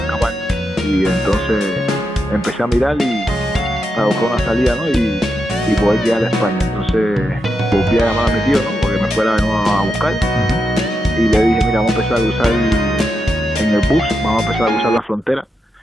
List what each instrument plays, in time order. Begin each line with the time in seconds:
Already playing: fingered electric bass D#2, grand piano F#3 A#3 D#4 F4, lead electric guitar C#5
0.22 kick, closed hi-hat
0.49 fingered electric bass F2, lead electric guitar B4, kick, closed hi-hat
0.77 fingered electric bass D#2, lead electric guitar A#4, snare, closed hi-hat
1.05 fingered electric bass C2, grand piano F#3 A#3 D#4 F4, lead electric guitar C#5, open hi-hat
1.32 fingered electric bass C#2, grand piano F3 G#3 C#4 F4, kick, closed hi-hat
1.61 closed hi-hat
1.76 fingered electric bass C#3
1.88 grand piano F3 G#3 C#4 G#4, snare, closed hi-hat
2.16 fingered electric bass C#2, kick, closed hi-hat
2.44 closed hi-hat
2.72 fingered electric bass C#2, kick, closed hi-hat
3.00 lead electric guitar F5, snare, closed hi-hat
3.27 fingered electric bass C2, grand piano F3 G#3 C#4 G#4, lead electric guitar D#5, kick, open hi-hat
3.55 fingered electric bass C#2, grand piano F#3 A3 C#4 F#4, lead electric guitar F5, kick, closed hi-hat
3.83 lead electric guitar D#5, closed hi-hat
3.98 fingered electric bass C#3
4.10 grand piano F#3 A3 C#4 F#4, snare, closed hi-hat
4.39 fingered electric bass C#2, lead electric guitar C#5, kick, closed hi-hat
4.66 kick, closed hi-hat
4.94 fingered electric bass D#2, lead electric guitar B4, kick, closed hi-hat
5.22 fingered electric bass C#2, lead electric guitar C#5, snare, closed hi-hat
5.49 fingered electric bass A#1, grand piano F#3 A3 C#4 F#4, lead electric guitar D#5, open hi-hat
5.77 fingered electric bass B1, grand piano F#3 B3 D#4 F#4, kick, closed hi-hat
6.05 lead electric guitar C#5, closed hi-hat
6.20 fingered electric bass B2
6.33 grand piano F#3 B3 D#4 F#4, snare, closed hi-hat
6.60 fingered electric bass B1, kick, closed hi-hat
6.89 kick, high tom
7.16 fingered electric bass B1, mid tom
7.44 grand piano A#4 D#5, lead electric guitar B4, mid tom
7.59 grand piano C#5 F#5, mid tom
7.72 fingered electric bass G1, grand piano B4 F5, floor tom
7.87 grand piano A#4 D#5, floor tom
7.99 fingered electric bass G#1, grand piano G#3 A#3 D#4 G#4, ambient pad G#3 A#3 D#4, lead electric guitar D#5, kick, crash
8.27 fingered electric bass G#1, grand piano G#3 A#3 D#4 G#4, kick, closed hi-hat
8.55 lead electric guitar C#5, snare, clap, closed hi-hat
8.83 fingered electric bass A#1, kick, closed hi-hat
9.11 lead electric guitar D#5, closed hi-hat
9.38 fingered electric bass A#1, kick, closed hi-hat
9.66 fingered electric bass A#1, snare, clap, closed hi-hat
9.94 fingered electric bass A#1, lead electric guitar D#5, closed hi-hat
10.21 fingered electric bass B1, grand piano F#3 B3 D#4 F#4, ambient pad F#3 B3, kick, closed hi-hat
10.49 fingered electric bass B1, grand piano F#3 B3 D#4 F#4, kick, closed hi-hat
10.77 lead electric guitar D#5, snare, clap, closed hi-hat
11.05 fingered electric bass D#2, kick, closed hi-hat
11.33 fingered electric bass D#2, lead electric guitar F#5, kick, closed hi-hat
11.61 fingered electric bass B1, kick, closed hi-hat
11.89 fingered electric bass B1, lead electric guitar B4, snare, clap, closed hi-hat
12.16 fingered electric bass C2, closed hi-hat
12.44 fingered electric bass C#2, ambient pad C#3 G#3 D#4 F4, grand piano G#3 C#4 D#4 F4, lead electric guitar D#5, kick, closed hi-hat
12.71 fingered electric bass C#2, grand piano G#3 C#4 D#4 F4, kick, closed hi-hat
12.99 lead electric guitar C#5, snare, clap, closed hi-hat, tambourine
13.27 fingered electric bass D#2, kick, closed hi-hat
13.56 lead electric guitar D#5, closed hi-hat
13.83 fingered electric bass C#2, kick, closed hi-hat
13.99 lead electric guitar F5
14.10 fingered electric bass C#2, snare, clap, closed hi-hat, tambourine
14.38 fingered electric bass A1, closed hi-hat
14.55 lead electric guitar F#5
14.66 grand piano G#3 A#3 C#4 F4, ambient pad A#3 C#4, lead electric guitar G#5
14.93 grand piano G#3 A#3 C#4 F4